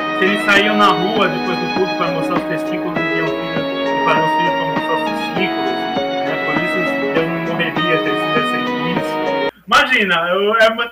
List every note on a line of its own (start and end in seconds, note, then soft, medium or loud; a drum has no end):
0.00 2.93 G#1 medium
0.00 2.92 D#3 medium
0.00 2.93 F#3 medium
0.00 2.92 G#3 medium
0.00 2.92 B3 medium
0.00 0.49 D#4 medium
0.00 2.93 F#4 medium
0.00 0.28 D#5 loud
0.26 0.34 G#3 medium
0.26 0.58 E5 loud
0.26 shaker medium
0.56 1.09 D#4 loud
0.56 0.61 G#4 medium
0.56 1.18 F#5 loud
0.56 kick loud
0.56 shaker medium
0.71 0.83 G#4 loud
0.86 0.94 G#4 loud
0.86 shaker medium
1.01 1.09 G#5 medium
1.16 1.69 B3 medium
1.16 1.21 G#4 medium
1.16 2.66 G#5 loud
1.16 kick loud
1.16 shaker medium
1.31 1.36 F#4 medium
1.46 1.58 G#4 medium
1.46 shaker medium
1.61 1.73 G#4 medium
1.76 2.02 D#4 medium
1.76 1.81 C#5 medium
1.76 kick loud
1.76 shaker medium
1.91 2.03 D#5 loud
2.06 2.32 C#4 medium
2.06 2.14 B4 medium
2.06 shaker medium
2.21 2.33 D#4 loud
2.36 2.89 D#4 medium
2.36 2.44 C#5 medium
2.36 kick loud
2.36 cross-stick medium
2.36 shaker medium
2.51 2.63 G#5 medium
2.66 2.78 G#4 medium
2.66 shaker medium
2.81 2.86 G#5 medium
2.96 5.33 A#1 medium
2.96 5.34 C#3 medium
2.96 5.33 E3 medium
2.96 7.72 A#3 medium
2.96 3.49 E4 loud
2.96 3.01 G#4 medium
2.96 5.34 A#4 medium
2.96 3.28 E5 loud
2.96 kick loud
2.96 shaker medium
3.11 3.23 G#4 loud
3.26 3.34 G#4 loud
3.26 3.87 C#5 loud
3.26 shaker medium
3.41 3.49 G#5 medium
3.56 4.09 C#4 medium
3.56 3.61 G#4 medium
3.56 kick loud
3.56 shaker medium
3.71 3.76 F#4 medium
3.86 3.98 G#4 medium
3.86 4.76 A#5 loud
3.86 shaker medium
4.01 4.13 G#4 medium
4.16 4.43 D#4 medium
4.16 4.21 C#5 medium
4.16 kick loud
4.16 shaker medium
4.31 4.39 A#4 medium
4.45 4.73 C#4 medium
4.45 4.54 A#4 medium
4.45 shaker medium
4.61 4.69 G#4 medium
4.76 5.29 D#4 medium
4.76 4.84 G#5 medium
4.76 5.08 A#5 loud
4.76 kick loud
4.76 cross-stick medium
4.76 shaker medium
5.06 5.14 G#3 medium
5.06 5.39 G#5 loud
5.06 shaker medium
5.36 7.73 F#1 medium
5.36 7.74 E3 medium
5.36 9.49 F#3 medium
5.36 7.74 C#4 medium
5.36 5.89 E4 loud
5.36 9.49 F#4 medium
5.36 5.41 G#4 medium
5.36 6.29 F#5 loud
5.36 kick loud
5.36 shaker medium
5.51 5.63 G#4 loud
5.66 5.74 G#4 loud
5.66 shaker medium
5.82 5.90 G#5 medium
5.96 6.49 C#4 medium
5.96 6.01 G#4 medium
5.96 kick loud
5.96 shaker medium
6.12 6.16 F#4 medium
6.26 6.39 G#4 medium
6.26 7.47 E5 loud
6.26 shaker medium
6.41 6.53 G#4 medium
6.56 6.83 D#4 loud
6.56 6.62 C#5 medium
6.56 kick loud
6.56 shaker medium
6.72 6.80 A#4 medium
6.86 7.12 C#4 medium
6.86 6.95 A#4 medium
6.86 shaker medium
7.02 7.10 G#4 medium
7.16 7.69 E4 medium
7.16 7.25 G#5 medium
7.16 kick loud
7.16 cross-stick medium
7.16 shaker medium
7.46 7.55 G#3 medium
7.46 shaker medium
7.75 9.49 G#1 medium
7.75 9.49 D#3 medium
7.75 9.49 G#3 medium
7.75 9.49 B3 medium
7.75 8.29 D#4 loud
7.75 7.81 G#4 medium
7.75 8.04 D#5 loud
7.75 kick loud
7.75 shaker medium
7.92 8.04 G#4 loud
8.05 8.14 G#4 loud
8.05 8.67 D#5 loud
8.05 shaker medium
8.22 8.30 G#5 medium
8.36 8.89 B3 medium
8.36 8.41 G#4 medium
8.36 kick medium
8.36 shaker medium
8.51 8.56 F#4 medium
8.66 8.78 G#4 medium
8.66 8.97 B4 loud
8.66 shaker medium
8.82 8.94 G#4 medium
8.96 9.23 D#4 medium
8.96 9.49 A#4 loud
8.96 9.01 C#5 medium
8.96 kick loud
8.96 shaker medium
9.11 9.19 B4 medium
9.26 9.49 C#4 medium
9.26 9.34 B4 medium
9.26 shaker medium
9.41 9.49 G#4 medium